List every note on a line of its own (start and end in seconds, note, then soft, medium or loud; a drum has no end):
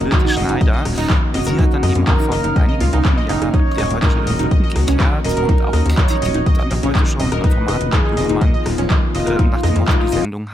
0.00 0.09 F#1 medium
0.00 3.50 D#3 medium
0.00 7.40 A#3 medium
0.00 7.40 C#4 medium
0.00 1.55 F#4 medium
0.00 closed hi-hat medium
0.12 0.17 D#3 medium
0.12 0.56 F#4 medium
0.12 kick loud
0.12 clap loud
0.12 closed hi-hat medium
0.25 0.32 D#4 medium
0.37 0.45 F#1 loud
0.37 0.41 D#5 medium
0.37 open hi-hat loud
0.49 0.57 F#1 medium
0.49 0.60 D#4 medium
0.49 closed hi-hat medium
0.61 0.69 D#5 loud
0.61 kick loud
0.61 closed hi-hat medium
0.73 0.81 D#5 loud
0.85 0.94 D#1 loud
0.85 cross-stick medium
0.85 open hi-hat loud
0.98 1.06 D#1 medium
0.98 1.05 D#4 loud
0.98 closed hi-hat medium
1.10 1.14 D#3 medium
1.10 kick loud
1.10 clap loud
1.10 closed hi-hat soft
1.34 1.43 F#1 medium
1.34 1.98 F#4 medium
1.34 1.46 D#5 medium
1.34 open hi-hat loud
1.47 1.55 F#1 medium
1.47 1.58 A#4 medium
1.47 closed hi-hat medium
1.59 1.66 D#4 loud
1.59 3.52 F5 medium
1.59 kick loud
1.59 closed hi-hat medium
1.83 1.92 F#2 loud
1.83 1.91 D#5 medium
1.83 cross-stick medium
1.83 open hi-hat loud
1.95 2.04 F#2 medium
1.95 closed hi-hat medium
2.07 2.12 D#3 medium
2.07 2.71 A#4 loud
2.07 kick loud
2.07 clap loud
2.07 closed hi-hat medium
2.20 2.27 D#4 medium
2.32 2.40 F#1 loud
2.32 2.36 D#5 medium
2.32 open hi-hat loud
2.44 2.52 F#1 medium
2.44 2.55 D#4 medium
2.44 closed hi-hat medium
2.56 2.64 D#5 loud
2.56 kick loud
2.56 closed hi-hat soft
2.69 2.76 D#5 loud
2.80 2.89 C#2 medium
2.80 2.85 F4 medium
2.80 open hi-hat loud
2.93 3.01 C#2 medium
2.93 3.04 D#4 loud
2.93 closed hi-hat medium
3.05 3.13 C#4 medium
3.05 kick loud
3.05 clap loud
3.05 closed hi-hat soft
3.18 3.22 D#5 loud
3.29 3.38 F#1 loud
3.29 3.34 D#4 loud
3.29 open hi-hat loud
3.42 3.50 F#1 medium
3.42 3.46 D#4 medium
3.42 cross-stick medium
3.42 closed hi-hat medium
3.54 10.26 D#3 medium
3.54 3.62 D#4 loud
3.54 7.40 F#4 medium
3.54 3.98 C#5 loud
3.54 kick loud
3.54 closed hi-hat soft
3.78 3.87 D#1 medium
3.78 3.86 D#5 medium
3.78 cross-stick medium
3.78 open hi-hat loud
3.90 3.99 D#1 medium
3.90 closed hi-hat medium
4.02 4.07 D#3 medium
4.02 4.46 A#4 medium
4.02 kick loud
4.02 clap loud
4.02 closed hi-hat medium
4.15 4.22 D#4 medium
4.27 4.36 D#1 medium
4.27 4.32 D#5 medium
4.27 open hi-hat loud
4.39 4.48 D#1 medium
4.39 4.51 D#4 medium
4.39 closed hi-hat medium
4.51 4.59 D#5 loud
4.51 kick loud
4.51 closed hi-hat soft
4.64 4.71 D#5 medium
4.76 4.84 C#2 medium
4.76 cross-stick medium
4.76 open hi-hat loud
4.88 4.96 C#2 medium
4.88 4.96 C#4 medium
4.88 closed hi-hat medium
5.00 5.05 D#3 medium
5.00 kick loud
5.00 clap loud
5.00 closed hi-hat medium
5.24 5.33 D#1 loud
5.24 5.88 A#4 loud
5.24 5.36 D#5 medium
5.24 open hi-hat loud
5.37 5.45 D#1 medium
5.37 5.48 A#4 medium
5.37 closed hi-hat medium
5.49 5.57 D#4 loud
5.49 kick loud
5.49 closed hi-hat medium
5.73 5.82 D#2 medium
5.73 5.81 D#5 medium
5.73 cross-stick medium
5.73 open hi-hat loud
5.86 5.94 D#2 medium
5.86 closed hi-hat medium
5.98 6.02 D#3 medium
5.98 6.61 C#5 loud
5.98 kick loud
5.98 clap loud
5.98 closed hi-hat medium
6.10 6.17 D#4 medium
6.22 6.31 D#1 loud
6.22 6.27 D#5 medium
6.22 open hi-hat loud
6.34 6.43 D#1 medium
6.34 6.46 D#4 medium
6.34 closed hi-hat medium
6.46 6.54 D#5 loud
6.46 kick loud
6.46 closed hi-hat medium
6.59 6.66 D#5 medium
6.71 6.79 A#1 medium
6.71 open hi-hat loud
6.83 6.92 A#1 medium
6.83 6.91 C#4 medium
6.83 closed hi-hat medium
6.95 7.00 D#3 medium
6.95 kick loud
6.95 clap loud
6.95 closed hi-hat medium
7.20 7.28 D#1 loud
7.20 7.31 D#5 medium
7.20 open hi-hat loud
7.32 7.40 D#1 medium
7.32 7.43 A#4 medium
7.32 cross-stick medium
7.32 closed hi-hat medium
7.44 10.26 G#3 medium
7.44 10.26 B3 medium
7.44 7.52 D#4 loud
7.44 10.26 F4 medium
7.44 7.94 B4 loud
7.44 kick loud
7.44 closed hi-hat medium
7.68 7.77 F1 medium
7.68 7.76 D#5 medium
7.68 cross-stick medium
7.68 open hi-hat loud
7.81 7.89 F1 medium
7.81 closed hi-hat medium
7.93 7.97 D#3 medium
7.93 8.37 G#4 medium
7.93 kick loud
7.93 clap loud
7.93 closed hi-hat medium
8.05 8.13 D#4 medium
8.17 8.26 F1 loud
8.17 8.22 D#5 medium
8.17 open hi-hat loud
8.29 8.38 F1 medium
8.29 8.41 D#4 medium
8.29 closed hi-hat medium
8.41 8.49 D#5 loud
8.41 kick loud
8.41 closed hi-hat medium
8.54 8.61 D#5 loud
8.66 8.75 D#1 medium
8.66 cross-stick medium
8.66 open hi-hat loud
8.78 8.87 D#1 medium
8.78 8.86 C#4 medium
8.78 closed hi-hat medium
8.90 8.95 D#3 medium
8.90 kick loud
8.90 clap loud
8.90 closed hi-hat medium
9.15 9.23 F1 medium
9.15 9.78 F4 loud
9.15 9.26 D#5 medium
9.15 open hi-hat loud
9.27 9.35 F1 medium
9.27 9.38 A#4 medium
9.27 closed hi-hat medium
9.39 9.47 D#4 loud
9.39 kick loud
9.39 closed hi-hat medium
9.63 9.72 F2 medium
9.63 9.71 D#5 medium
9.63 cross-stick medium
9.63 open hi-hat loud
9.76 9.84 F2 medium
9.76 closed hi-hat medium
9.88 9.92 D#3 medium
9.88 10.26 F4 loud
9.88 kick loud
9.88 clap loud
9.88 closed hi-hat medium
10.00 10.08 D#4 medium
10.12 10.21 F1 loud
10.12 10.17 D#5 medium
10.12 open hi-hat loud